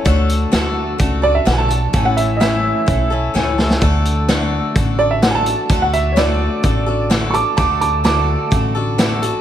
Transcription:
<<
  \new Staff \with { instrumentName = "Upright piano" } { \time 4/4 \key d \major \tempo 4 = 128 <a' cis''>8 r2 d''16 e''16 fis''16 <gis'' a''>8.~ | <gis'' a''>16 fis''16 e''8 <ees'' e''>2 r4 | r2 r8 d''16 e''16 fis''16 <gis'' a''>8.~ | <gis'' a''>16 fis''16 e''8 <cis'' d''>2 r8 <a'' cis''' d'''>8 |
<a'' d'''>8 <a'' d'''>8 <a'' d'''>2. | }
  \new Staff \with { instrumentName = "Steel-string acoustic guitar" } { \time 4/4 \key d \major <d a d' fis' a'>4 <d a d' fis' a'>4 <a d' fis' a'>8 <d' fis' a'>8 <d a d' fis' a'>8 <d' fis' a'>8 | <a, e a cis' e' a'>4 <a, e a cis' e' a'>4 <a cis' e' a'>8 <a cis' e' a'>8 <a, e a cis' e' a'>8 <a cis' e' a'>8 | <d a d' fis' a'>4 <d a d' fis' a'>4 <a d' fis' a'>8 <d' fis' a'>8 <d a d' fis' a'>8 <d' fis' a'>8 | <d a d' fis' a'>4 <d a d' fis' a'>4 <a d' fis' a'>8 <d' fis' a'>8 <d a d' fis' a'>8 <d' fis' a'>8 |
<d a d' fis' a'>4 <d a d' fis' a'>4 <a d' fis' a'>8 <d' fis' a'>8 <d a d' fis' a'>8 <d' fis' a'>8 | }
  \new Staff \with { instrumentName = "Upright bass" } { \clef bass \time 4/4 \key d \major d,4 d,4 cis,4 b,,4 | a,,2 b,,4 cis,4 | d,2 a,,2 | d,2 a,,2 |
d,2 a,,2 | }
  \new DrumStaff \with { instrumentName = "Drums" } \drummode { \time 4/4 <hh bd>8 hh8 <hh sn>4 <hh bd>4 <hh sn>8 hh8 | <hh bd>8 hh8 <hh sn>4 <hh bd>4 sn8 sn16 sn16 | <hh bd>8 hh8 <hh sn>4 <hh bd>4 <hh sn>8 hh8 | <hh bd>8 hh8 <hh sn>4 <hh bd>4 <hh sn>8 hh8 |
<hh bd>8 hh8 <hh sn>4 <hh bd>4 <hh sn>8 hh8 | }
>>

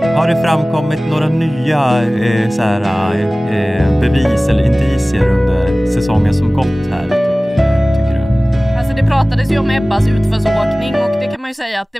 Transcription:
<<
  \new Staff \with { instrumentName = "Grand piano" } { \time 4/4 \key b \dorian \tempo 4 = 63 e''4 r2. | r8 cis''4 b'2 d''8 | e''4 r2 e''8 d''8 | }
  \new Staff \with { instrumentName = "Tine electric piano" } { \time 4/4 \key b \dorian << { r2. r16 <gis' e''>16 fis''16 <gis' e''>16~ | <gis' e''>16 r2. r8. | r2. gis''16 e''8. | } \\ { <gis e' b'>2 <gis e' b'>2 | <fis d' b'>2 <fis d' a'>2 | <gis e' cis''>2 <gis e' fis'>2 | } >> }
  \new Staff \with { instrumentName = "Tine electric piano" } { \clef bass \time 4/4 \key b \dorian b,4. r2 r8 | b,4. r2 r8 | gis,4. r2 r8 | }
  \new Staff \with { instrumentName = "Steel-string acoustic guitar" } { \time 4/4 \key b \dorian <e, b, e gis b gis'>8 <e gis b gis'>8 <e, b, e gis b gis'>4 <e gis b gis'>8 <e gis b gis'>8 <e, b, e gis b gis'>8 <e gis b gis'>8 | <d b d' fis'>8 <b d' fis'>8 <b d' fis'>4 <d b d' fis'>8 <b d' fis'>8 <d b d' fis'>8 <b d' fis'>8 | <cis e gis cis' e'>8 <gis cis' e'>8 <cis e gis cis' e'>4 <e gis cis' e'>8 <gis cis' e'>8 <cis e gis cis' e'>8 <gis e'>8 | }
  \new Staff \with { instrumentName = "Fingered electric bass" } { \clef bass \time 4/4 \key b \dorian r1 | d,8. cis,8. b,,4 fis,,4 r8 | cis,8. b,,8. a,,4 gis,,4 r8 | }
>>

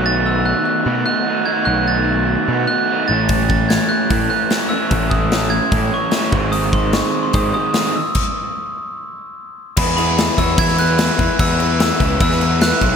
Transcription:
<<
  \new Staff \with { instrumentName = "Glockenspiel" } { \time 4/4 \key e \major \tempo 4 = 148 a'''8 e'''8 fis'''8 fis'''4 fis'''4 gis'''8 | fis'''8 a'''2 fis'''4 a'''8~ | a'''8 a'''8 gis'''8 fis'''4 fis'''4 e'''8~ | e'''8 dis'''4 gis'''4 cis'''4 r8 |
dis'''8 bis''8 cis'''8. bis''16 dis'''8 dis'''4 e'''8~ | e'''2. r4 | b''8 b''4 e'''8 gis'''8 fis'''4. | e'''4 e'''4 e'''4 fis'''8. r16 | }
  \new Staff \with { instrumentName = "Trumpet" } { \time 4/4 \key e \major r1 | r1 | r1 | r1 |
r1 | r1 | gis'8 gis'4 cis''8 e''8 b'4. | b'4 b'4 b'4 b'8. r16 | }
  \new Staff \with { instrumentName = "Overdriven electric guitar" } { \time 4/4 \key e \major <b, fis a dis'>2. <b, fis a dis'>8 <b, fis a dis'>8~ | <b, fis a dis'>2. <b, fis a dis'>8 <a, e a cis' e'>8~ | <a, e a cis' e'>2. <a, e a cis' e'>8 <a, e a cis' e'>8~ | <a, e a cis' e'>2. <a, e a cis' e'>8 <gis, dis gis bis dis'>8~ |
<gis, dis gis bis dis'>2. <gis, dis gis bis dis'>8 r8 | r1 | <e gis b e'>8 <e gis b e'>8 <e gis b e'>8 <e gis b e'>8 <e gis b e'>8 <e gis b e'>8 <e gis b e'>8 <e gis b e'>8 | <e gis b e'>8 <e gis b e'>8 <e gis b e'>8 <e gis b e'>8 <e gis b e'>8 <e gis b e'>8 <e gis b e'>8 <e gis b e'>8 | }
  \new Staff \with { instrumentName = "Overdriven electric guitar" } { \time 4/4 \key e \major <dis a dis' fis'>2 <dis a dis' fis'>8 <dis a dis' fis'>4 <dis a dis' fis'>8~ | <dis a dis' fis'>2 <dis a dis' fis'>8 <dis a dis' fis'>4 <e a cis'>8~ | <e a cis'>2 <e a cis'>8 <e a cis'>4 <e a cis'>8~ | <e a cis'>2 <e a cis'>8 <e a cis'>4 <dis gis bis>8~ |
<dis gis bis>2 <dis gis bis>8 <dis gis bis>4 r8 | r1 | r1 | r1 | }
  \new Staff \with { instrumentName = "Picked electric bass" } { \clef bass \time 4/4 \key e \major b,,4. r8 b,8 r4. | b,,2 b,8 r4 a,,8~ | a,,4. r8 a,8 r4. | a,,2 a,8 r4 gis,,8~ |
gis,,4. r8 gis,8 r4. | r1 | e,4. e,8 e,4. e,16 r16 | e,4. cis,8 e,4. b,,8 | }
  \new DrumStaff \with { instrumentName = "Drums" } \drummode { \time 4/4 r4 r4 r4 r4 | r4 r4 r4 r4 | <hho bd>8 bd8 <hho sn>4 <hho bd>4 <hho sn>4 | <hho bd>8 bd8 <hho sn>4 <hho bd>4 <hho sn>8 bd8 |
hho8 bd8 <hho sn>4 <hho bd>4 <hho sn>4 | <cymc bd>4 r4 r4 r4 | <cymc bd>8 cymc8 <cymc sn>8 <cymc bd>8 <cymc bd>16 sn16 cymc8 <cymc sn>8 <cymc bd>8 | <cymc bd>8 cymc8 <cymc sn>8 <cymc bd>8 <cymc bd>16 sn16 cymc8 <cymc sn>8 <cymc bd>8 | }
>>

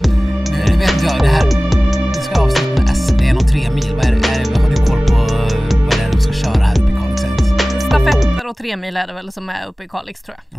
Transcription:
<<
  \new Staff \with { instrumentName = "String section" } { \time 4/4 \key c \dorian \tempo 4 = 143 <c c' ees' d''>1~ | <c c' ees' d''>1 | <g d' a' bes'>1~ | <g d' a' bes'>1 |
<c c' ees' d''>1 | }
  \new Staff \with { instrumentName = "808-style bass" } { \clef bass \time 4/4 \key c \dorian c,4. c,4~ c,16 c8 c16 bes,,8 | c,4 r8 c4 c,8 bes,,16 c,8 c16 | g,,4. d,4~ d,16 g,,8 g,,16 g,,8 | g,,4. g,,8. a,,16 g,,8. d,16 bes,,8 |
c,4. c,4~ c,16 c8 c16 bes,,8 | }
  \new DrumStaff \with { instrumentName = "Drums" } \drummode { \time 4/4 <hh bd>4 hh8 <hh bd>8 <hc hh sn>16 hh16 hh16 bd16 r16 <hh bd>16 hh8 | <hh bd>8 hh8 hh8 <hh bd>8 <hc hh sn>8 bd16 hh16 r16 <hh bd>16 bd8 | <hh bd>4 hh8 <hh bd>8 <hc hh sn>16 hh16 hh16 bd16 r16 <hh bd>16 hh8 | <hh bd>8 hh8 hh8 <hh bd>8 <hc hh sn>8 bd16 hh16 r16 hh16 bd8 |
<hh bd>4 hh8 <hh bd>8 <hc hh sn>16 hh16 hh16 bd16 r16 <hh bd>16 hh8 | }
>>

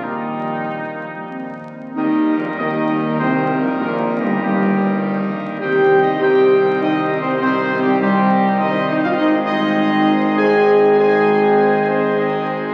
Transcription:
<<
  \new Staff \with { instrumentName = "Trumpet section" } { \time 3/4 \key ees \major \tempo 4 = 100 ees'2~ ees'8 r8 | \tuplet 3/2 { ees''4 bes'8 } ees''4 \tuplet 3/2 { c''4 bes'8 } | \tuplet 3/2 { bes'4 g'8 } g'4. r8 | \tuplet 3/2 { g''4 ees''8 } g''4 \tuplet 3/2 { ees''4 c''8 } |
\tuplet 3/2 { c''4 g'8 } g'4 ees''8 ees''16 f''16 | ees''8 ees''4. aes''4 | aes''4. c''8 ees''8 r8 | }
  \new Staff \with { instrumentName = "French horn section" } { \time 3/4 \key ees \major <bes ees'>4 \tuplet 3/2 { bes4 g8 } c'4 | \tuplet 3/2 { ees'4 bes8 } ees'4 \tuplet 3/2 { c'4 bes8 } | \tuplet 3/2 { bes4 g8 } g4. r8 | \tuplet 3/2 { g'4 ees'8 } g'4 \tuplet 3/2 { ees'4 c'8 } |
\tuplet 3/2 { c'4 g8 } g4 ees'8 ees'16 f'16 | ees'8 ees'4. aes'4 | aes'4. c'8 ees'8 r8 | }
  \new Staff \with { instrumentName = "Pipe organ" } { \time 3/4 \key ees \major r2. | <ees g ees' bes'>2.~ | <ees g ees' bes'>2. | <ees g ees' c''>2.~ |
<ees g ees' c''>2. | <ees aes ees' c''>2.~ | <ees aes ees' c''>2. | }
  \new Staff \with { instrumentName = "Trombone section" } { \clef bass \time 3/4 \key ees \major <bes, g>2~ <bes, g>8 r8 | \tuplet 3/2 { ees4 bes,8 } ees4 \tuplet 3/2 { c4 bes,8 } | \tuplet 3/2 { bes,4 g,8 } g,4. r8 | <ees c'>4 <ees c'>4 <ees c'>4 |
<ees c'>4 <ees c'>4 <ees c'>4 | <ees c'>2 <ees c'>4 | <ees c'>2 <ees c'>4 | }
  \new Staff \with { instrumentName = "Tuba" } { \clef bass \time 3/4 \key ees \major ees,2~ ees,8 r8 | \tuplet 3/2 { ees,4 bes,,8 } ees,4 \tuplet 3/2 { c,4 bes,,8 } | \tuplet 3/2 { bes,,4 g,,8 } g,,4. r8 | c,2.~ |
c,2. | aes,,2.~ | aes,,2. | }
>>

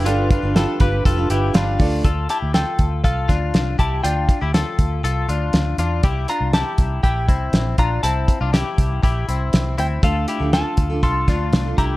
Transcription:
<<
  \new Staff \with { instrumentName = "Clean electric guitar" } { \time 4/4 \key d \minor \tempo 4 = 120 r1 | r8 a''8 g''4 f''4. a''8 | g''4. r2 r8 | r8 bes''8 a''4 g''4. bes''8 |
a''4. r2 g''8 | f''4 a''4 c'''4 r8 bes''8 | }
  \new Staff \with { instrumentName = "Upright piano" } { \time 4/4 \key d \minor <f' g' a'>8 <f' g' b'>8 <f' g' b'>8 <f' g' b'>8 <f' g' b'>8 <f' g' b'>8 <f' g' b'>8 <f' a' d''>8 | r1 | r1 | r1 |
r1 | r1 | }
  \new Staff \with { instrumentName = "Clean electric guitar" } { \time 4/4 \key d \minor <d' f'>8 <d' f'>8 <f' a'>8 <g' b'>8 <f' a'>8 <e' g'>8 <d' f'>4 | <f' a'>8 <e' g'>8 <f' a'>4 <f' a'>8 <d' f'>4 <e' g'>8 | <d' f'>8. <e' g'>16 <f' a'>4 <f' a'>8 <d' f'>4 <d' f'>8 | <e' g'>8 <d' f'>8 <e' g'>4 <e' g'>8 <c' e'>4 <d' f'>8 |
<c' e'>8. <d' f'>16 <e' g'>4 <e' g'>8 <c' e'>4 <c' e'>8 | <f' a'>8 <e' g'>8 <f' a'>4 <f' a'>8 <d' f'>4 <e' g'>8 | }
  \new Staff \with { instrumentName = "Steel-string acoustic guitar" } { \time 4/4 \key d \minor <g d' f' b'>8. <d' f' b'>8. <g d' f' b'>8. <d' f' b'>8. <g d' f' b'>8 <a d' f' a'>8 | r1 | r1 | r1 |
r1 | <a d' f' a'>8. <d' f' a'>4 <d' f' a'>8. <a d' f' a'>8. <d' f' a'>8. | }
  \new Staff \with { instrumentName = "Fingered electric bass" } { \clef bass \time 4/4 \key d \minor g,,8. g,,8 r16 g,,8 f,,8 g,,8 g,,8 d,8 | d,8 r16 d,8 r16 d,8 c,8 d,8 c,8 c,8 | d,8 r16 d,8 r16 d,8 c,8 d,8 d,8 e,8 | c,8 r16 c,8 r16 c,8 bes,,8 c,8 bes,,8 bes,,8 |
c,8 r16 c,8 r16 c,8 bes,,8 c,8 c,8 d,8 | d,8 r16 d,8 r16 d,8 c,8 d,8 c,8 c,8 | }
  \new DrumStaff \with { instrumentName = "Drums" } \drummode { \time 4/4 hh8 <hh bd>8 <hh sn>8 <hh bd>8 <hh bd>8 hh8 <hh sn>8 <hho bd>8 | <hh bd>8 hh8 <hh sn>8 <hh bd>8 <hh bd>8 <hh bd sn>8 <hh sn>8 <hh bd>8 | hh8 <hh bd>8 <hh sn>8 <hh bd>8 hh8 hh8 <hh sn>8 hh8 | <hh bd>8 hh8 <hh sn>8 <hh bd>8 <hh bd>8 <hh bd>8 <hh sn>8 <hh bd>8 |
hh8 <hh bd>8 <hh sn>8 <hh bd>8 <hh bd>8 hh8 <hh sn>8 hh8 | <hh bd>8 hh8 <hh sn>8 <hh bd>8 <hh bd>8 <hh bd sn>8 <hh sn>8 <hh bd>8 | }
>>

